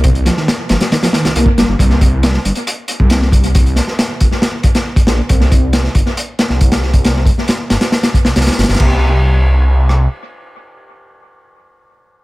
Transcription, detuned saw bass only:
\new Staff \with { instrumentName = "Detuned saw bass" } { \clef bass \time 4/4 \key c \minor \tempo 4 = 137 c,8 r4 g,,16 r4 c,16 c,16 r16 g,,16 g,,16 | c,4~ c,16 r16 g,,16 r4 c,4~ c,16~ | c,8 r4 g,,16 r4. r16 bes,,16 r16 | c,4~ c,16 r16 g,,16 r4 c,4~ c,16~ |
c,8 r4 g,,16 r4 c,16 c,16 r16 g,,16 g,,16 | c,2. r4 | r1 | }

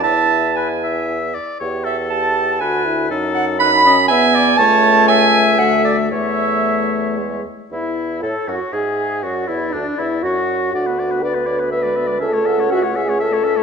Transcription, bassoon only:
\new Staff \with { instrumentName = "Bassoon" } { \clef bass \time 3/4 \key a \major \tempo 4 = 120 e,2~ e,8 r8 | e,2 d,4 | fis,2 e,4 | cis,2 d,4 |
e,2~ e,8 r8 | e,4 a,8 fis,8 gis,4 | fis,8 e,8 d,8 e,8 fis,4 | d,2. |
cis,2. | }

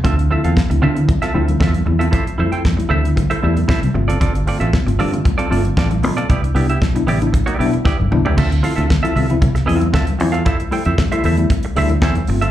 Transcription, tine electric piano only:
\new Staff \with { instrumentName = "Tine electric piano" } { \time 4/4 \key d \dorian \tempo 4 = 115 d16 <c' e'>16 <f c' e'>16 r8 <f c' e'>16 d16 <f c' e'>16 r8 <f c' e'>16 r8. <f c' e'>16 r16 | f16 <a e'>16 <g a e'>16 r8 <g a e'>16 f16 <g a e'>16 r8 <g a e'>16 r8. <a c' f'>16 r16 | <g, d>16 <c' f'>16 <a c' f'>16 r8 <a c' f'>16 <g, d>16 <a c' f'>16 r8 <a c' f'>16 r8. <a c' f'>16 r16 | <c g>16 <d' e'>16 <b d' e'>16 r8 <b d' e'>16 <c g>16 <b d' e'>16 r8 <b d' e'>16 r8. <b d' e'>16 r16 |
d16 <c' e'>16 <f c' e'>16 r8 <f c' e'>16 d16 <f c' e'>16 r8 <f c' e'>16 r8. <f c' e'>16 r16 | f16 <a e'>16 <g a e'>16 r8 <g a e'>16 f16 <g a e'>16 r8 <g a e'>16 r8. <a c' f'>16 r16 | }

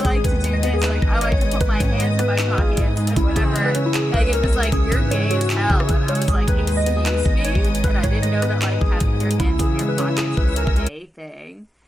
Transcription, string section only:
\new Staff \with { instrumentName = "String section" } { \time 4/4 \key gis \minor \tempo 4 = 154 << { <b' dis'' dis'''>1~ | <b' dis'' dis'''>1 | <cis'' e'' e'''>1~ | <cis'' e'' e'''>1 |
<b' dis'' dis'''>1~ | <b' dis'' dis'''>1 | <cis'' e'' e'''>1 | } \\ { gis''1~ | gis''1~ | gis''1~ | gis''1~ |
gis''1~ | gis''1 | gis''1 | } >> }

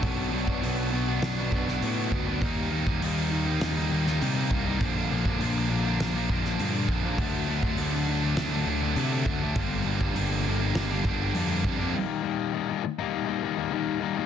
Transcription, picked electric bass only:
\new Staff \with { instrumentName = "Picked electric bass" } { \clef bass \time 4/4 \key ees \lydian \tempo 4 = 101 b,,8 b,,8 b,,4 b,,8 b,,8 a,8 d,8 | ees,8 ees,8 ees,4 ees,8 ees,8 c8 c,8 | bes,,8 bes,,8 bes,,4 bes,,8 bes,,8 g,8 bes,,8 | d,8 d,8 d,4 d,8 d,8 c8 d,8 |
g,,8 g,,8 g,,4 g,,8 g,,8 f,8 f,8 | r1 | }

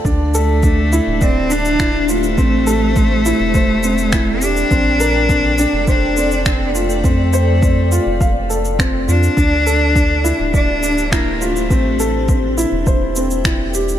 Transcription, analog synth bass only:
\new Staff \with { instrumentName = "Analog synth bass" } { \clef bass \time 4/4 \key d \minor \tempo 4 = 103 d,4.~ d,16 d,,2~ d,,16 | a,,4.~ a,,16 e,,2~ e,,16 | bes,,4.~ bes,,16 f,,2~ f,,16 | f,4.~ f,16 f,,4.~ f,,16 f,16 r16 |
d,4.~ d,16 d,,2~ d,,16 | a,,4.~ a,,16 e,,2~ e,,16 | }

